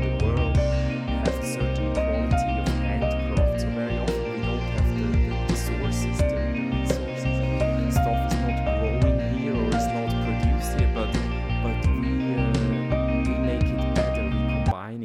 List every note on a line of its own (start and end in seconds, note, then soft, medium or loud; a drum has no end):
0.00 0.15 C2 medium
0.00 0.54 C3 medium
0.00 0.72 A#3 medium
0.00 0.54 C4 medium
0.00 0.19 D#4 medium
0.00 0.54 D#4 medium
0.00 0.37 G4 medium
0.00 0.52 A#4 medium
0.00 0.16 C5 medium
0.20 0.51 C2 medium
0.20 0.90 D#4 medium
0.20 closed hi-hat soft
0.20 mid tom medium
0.37 1.07 G4 medium
0.37 floor tom medium
0.55 0.86 C2 loud
0.55 1.95 C3 medium
0.55 3.34 C3 medium
0.55 3.34 A#3 medium
0.55 3.34 C4 medium
0.55 3.34 D#4 medium
0.55 3.34 A#4 medium
0.55 1.29 D5 medium
0.55 kick loud
0.55 closed hi-hat medium
0.55 crash medium
0.72 1.25 A#3 medium
0.90 1.42 D#4 medium
1.08 1.39 C2 loud
1.08 1.60 G4 medium
1.25 2.14 A#3 medium
1.25 1.99 C5 medium
1.25 snare loud
1.25 closed hi-hat medium
1.25 tambourine medium
1.43 1.77 D#4 medium
1.60 1.92 C2 loud
1.60 2.48 G4 medium
1.78 2.30 D#4 medium
1.95 2.27 C2 medium
1.95 3.44 C3 medium
1.95 2.33 D#5 loud
1.95 closed hi-hat medium
2.14 2.66 A#3 medium
2.31 2.62 C2 medium
2.31 2.82 D#4 medium
2.31 3.05 F5 loud
2.31 kick medium
2.49 3.01 G4 medium
2.66 2.98 C2 loud
2.66 3.54 A#3 medium
2.66 snare loud
2.66 closed hi-hat medium
2.66 tambourine medium
2.84 3.18 D#4 medium
3.01 3.33 C2 medium
3.01 3.89 G4 medium
3.01 3.38 D#5 medium
3.19 3.44 D#4 soft
3.37 3.68 A#1 loud
3.37 4.77 A#2 medium
3.37 6.16 A#3 medium
3.37 6.17 F4 medium
3.37 6.17 G4 medium
3.37 6.17 C5 medium
3.37 6.17 D5 medium
3.37 4.10 D5 medium
3.37 kick loud
3.37 closed hi-hat medium
3.55 4.07 A#3 medium
3.72 4.24 D4 medium
3.90 4.21 A#1 medium
3.90 4.43 G4 medium
4.07 4.96 A#3 medium
4.07 5.45 A#4 medium
4.07 snare medium
4.07 closed hi-hat medium
4.07 tambourine medium
4.25 4.60 D4 medium
4.43 4.74 A#1 medium
4.43 5.31 G4 medium
4.61 5.12 D4 medium
4.78 5.09 A#1 loud
4.78 6.27 A#2 medium
4.78 kick medium
4.78 closed hi-hat medium
4.96 5.48 A#3 medium
5.13 5.45 A#1 medium
5.13 5.65 D4 medium
5.13 kick medium
5.31 5.83 G4 medium
5.49 5.80 A#1 medium
5.49 6.36 A#3 medium
5.49 snare loud
5.49 closed hi-hat medium
5.49 tambourine medium
5.66 6.00 D4 medium
5.84 6.15 A#1 medium
5.84 6.71 G4 medium
6.02 6.26 D4 medium
6.19 6.51 C2 loud
6.19 8.99 C3 medium
6.19 7.60 C3 medium
6.19 8.99 A#3 medium
6.19 8.99 C4 medium
6.19 8.99 D#4 medium
6.19 8.99 A#4 medium
6.19 6.92 D5 medium
6.19 kick loud
6.19 closed hi-hat medium
6.37 6.90 A#3 medium
6.55 7.07 D#4 medium
6.72 7.04 C2 loud
6.72 7.25 G4 medium
6.90 7.78 A#3 medium
6.90 7.57 C5 medium
6.90 snare loud
6.90 closed hi-hat medium
6.90 tambourine medium
7.08 7.42 D#4 medium
7.25 7.56 C2 medium
7.25 8.13 G4 medium
7.43 7.94 D#4 medium
7.60 7.91 C2 loud
7.60 9.09 C3 medium
7.60 7.97 D#5 loud
7.60 closed hi-hat medium
7.78 8.31 A#3 medium
7.96 8.27 C2 medium
7.96 8.48 D#4 medium
7.96 8.69 F5 loud
7.96 kick loud
8.13 8.66 G4 medium
8.31 8.62 C2 medium
8.31 9.19 A#3 medium
8.31 snare loud
8.31 closed hi-hat medium
8.31 tambourine medium
8.49 8.83 D#4 medium
8.66 8.98 C2 medium
8.66 9.54 G4 medium
8.66 9.03 D#5 medium
8.84 9.09 D#4 medium
9.02 9.33 A#1 loud
9.02 10.41 A#2 medium
9.02 11.81 A#3 medium
9.02 11.82 F4 medium
9.02 11.81 G4 medium
9.02 11.81 C5 medium
9.02 11.82 D5 medium
9.02 9.75 D5 medium
9.02 kick loud
9.02 closed hi-hat medium
9.19 9.72 A#3 medium
9.37 9.89 D4 medium
9.55 9.86 A#1 medium
9.55 10.07 G4 medium
9.72 10.60 A#3 medium
9.72 11.10 F5 medium
9.72 snare loud
9.72 closed hi-hat medium
9.72 tambourine medium
9.90 10.24 D4 medium
10.08 10.39 A#1 medium
10.08 10.96 G4 medium
10.25 10.77 D4 medium
10.42 10.74 A#1 loud
10.42 11.91 A#2 medium
10.42 kick medium
10.42 closed hi-hat medium
10.60 11.13 A#3 medium
10.78 11.10 A#1 loud
10.78 11.30 D4 medium
10.78 kick loud
10.96 11.49 G4 medium
11.14 11.45 A#1 loud
11.14 12.02 A#3 medium
11.14 snare loud
11.14 closed hi-hat medium
11.14 tambourine medium
11.32 11.66 D4 medium
11.49 11.80 A#1 medium
11.49 12.37 G4 medium
11.67 11.92 D4 medium
11.84 12.15 C2 loud
11.84 14.64 C3 medium
11.84 13.25 C3 medium
11.84 14.64 A#3 medium
11.84 14.64 C4 medium
11.84 14.64 D#4 medium
11.84 14.64 A#4 medium
11.84 kick loud
11.84 closed hi-hat medium
12.03 12.55 A#3 medium
12.20 12.72 D#4 medium
12.38 12.68 C2 loud
12.38 12.90 G4 medium
12.54 13.43 A#3 medium
12.54 snare loud
12.54 closed hi-hat medium
12.54 tambourine medium
12.73 13.07 D#4 medium
12.90 13.21 C2 medium
12.90 13.78 G4 medium
12.90 13.93 D#5 medium
13.08 13.60 D#4 medium
13.25 13.57 C2 loud
13.25 14.71 C3 medium
13.25 closed hi-hat medium
13.44 13.96 A#3 medium
13.61 13.92 C2 medium
13.61 14.13 D#4 medium
13.61 kick medium
13.79 14.31 G4 medium
13.96 14.27 C2 loud
13.96 14.71 A#3 medium
13.96 14.70 D#5 medium
13.96 snare loud
13.96 closed hi-hat medium
13.96 tambourine medium
14.14 14.48 D#4 medium
14.31 14.62 C2 medium
14.31 14.71 G4 medium
14.49 14.71 D#4 medium
14.66 14.71 A#1 loud
14.66 14.71 A#2 medium
14.66 14.71 A#3 medium
14.66 14.71 F4 medium
14.66 14.71 G4 medium
14.66 14.71 C5 medium
14.66 14.71 D5 medium
14.66 14.71 G5 medium
14.66 kick loud
14.66 closed hi-hat medium